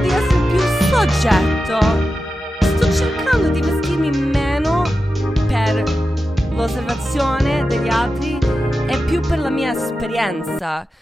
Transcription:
Already playing: C#4 F4 G#4 C#5 D#5 F5 C#6
0.10 C2 F4 G#4 C5, clap, closed hi-hat
0.30 A#1 A#2 D4 F4 G#4 A#4 G#5 D6, kick, closed hi-hat
0.59 F4 G#4 D5, clap, closed hi-hat
0.80 D2, snare, closed hi-hat
1.09 G4 A#4 D#5, snare, clap, closed hi-hat
1.30 D#2 D#3 A#3 D#4 G4 A#4 D#5 G5 D#6, kick, snare, crash
1.81 D#2 A#3 D#4 A#4, kick, snare
1.88 G4
2.62 D#2 A#3 D#4 G4 D#5, kick, snare
2.82 D#2 G4 D#5, kick, snare, crash
3.13 G#4
3.33 D#2 D#3 G3 A#3 D#4 G4 A#4, kick, closed hi-hat
3.62 A#3 D#4 G4 G#4, closed hi-hat
3.69 A#4
3.83 C#2, cross-stick, closed hi-hat
4.13 C5, closed hi-hat
4.34 C2 D#4 G4 A#4, kick, closed hi-hat
4.64 A#1 D#3 G3 A#3, closed hi-hat
4.85 G1, cross-stick, closed hi-hat
5.15 C4 D#4 G#4, closed hi-hat
5.36 G#1 G#2 C4 D#4 G#4 C5, kick, closed hi-hat
5.65 C4 D#4 G#4 C5, closed hi-hat
5.87 D#2, cross-stick, closed hi-hat
6.17 D#3 G#3 C4, closed hi-hat
6.37 C2, kick, cross-stick, closed hi-hat
6.52 G3 D#4
6.68 A#3 G4, closed hi-hat
6.78 C4 G#4
6.89 C2 A#4, cross-stick, closed hi-hat
7.05 D#4 C5
7.19 cross-stick, closed hi-hat
7.39 C#2 C#3 F3 G#3 C#4 F4 G#4 A#4 C#5, kick, closed hi-hat
7.70 C#4 E4 G#4 A#4, closed hi-hat
7.76 F4
7.91 C2, cross-stick, closed hi-hat
8.22 closed hi-hat
8.42 A#1 A#2 D3 G#3 C4 C#4 F4 G#4 A#4 C5, kick, cross-stick, closed hi-hat
8.48 D4
8.71 D5, closed hi-hat
8.93 D2 A#4, cross-stick, closed hi-hat
9.23 D#4 A#4, closed hi-hat
9.44 D#3 G#3 A#3 D#4 G#4 A#4
9.74 A#3 D#4 G#4 C5
10.46 D#3 G3 A#3 D#4 G4 A#4

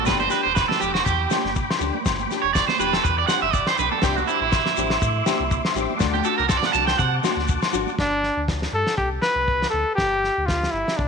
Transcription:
Already playing: D6
0.05 G1 B3 D4 G4 B4 G5 B5, kick, snare, low agogo, shekere
0.20 C5, high conga, shekere
0.30 D4 G4 B4, snare, shekere
0.43 E1 C5
0.55 B4, kick, snare, low agogo, shekere
0.68 A4, snare, high conga
0.80 E1 D4 G4, low conga, shekere
0.94 F#4, snare, low agogo
1.05 E2 G4, kick, shekere
1.31 D4 G4, snare, high conga, low agogo, shekere
1.44 G1, snare
1.55 kick, shekere
1.71 snare, low agogo
1.79 D2 D4 G4, low conga, shekere
1.94 high conga
2.06 G1, kick, snare, low agogo, shekere
2.19 high conga, shekere
2.31 D4 G4, snare, shekere
2.42 E1 C#5
2.53 D5, kick, snare, low agogo, shekere
2.68 C5, snare, high conga
2.79 E1 D4 G4 B4, low conga, shekere
2.93 A4, snare, low agogo
3.04 E2 B4, kick, shekere
3.18 D5
3.27 D4 G4 F#5, snare, high conga, low agogo, shekere
3.42 G1 E5
3.53 D5, kick, shekere
3.67 C5, snare, low agogo
3.78 B1 D4 B4, muted steel-string acoustic guitar stroke, low conga, shekere
3.92 A4, high conga
4.01 C2 E3 C4 D4 G4 E5 C6, kick, snare, low agogo, shekere
4.16 F#4, high conga, shekere
4.26 C4 D4 E4 G4, shekere
4.41 A1 E4
4.52 kick, snare, low agogo, shekere
4.66 snare, high conga
4.77 A1 C4 D4 G4, low conga, shekere
4.90 snare, low agogo
5.02 A2, kick, shekere
5.26 C4 D4 G4, snare, high conga, low agogo, shekere
5.40 C2
5.51 kick, shekere
5.65 snare, low agogo
5.75 A1 C4 D4 G4, low conga, shekere
5.90 high conga
5.96 A3 D4 F#5 A5 D6, shekere
6.00 D2 F#4, kick, snare, low agogo
6.14 G4, high conga, shekere
6.24 D4 F#4 A4, shekere
6.38 C2 A#4, shekere
6.49 A4, kick, snare, low agogo, shekere
6.57 D5
6.63 F#5, snare, high conga, shekere
6.73 C2 D4 F#4 A5, low conga, shekere
6.87 G5, snare, low agogo, shekere
6.99 C3 F#5, kick, shekere
7.23 D4 F#4, snare, high conga, low agogo, shekere
7.36 D2, snare
7.48 kick, shekere
7.62 snare, low agogo, shekere
7.73 G#1 D4 F#4, low conga, shekere
7.87 high conga, shekere
7.99 G1 D4, kick, snare
8.23 snare
8.37 D2
8.48 kick, snare
8.62 snare
8.73 G2 A4
8.87 snare
8.97 C2 G4, kick
9.22 B4, snare
9.35 C2
9.48 kick
9.62 snare
9.70 D2 A4
9.95 G1 G4, kick, snare
10.24 snare
10.38 D2
10.46 F4, kick, snare
10.63 snare
10.71 G1 E4
10.88 snare
10.97 C2 D4, kick

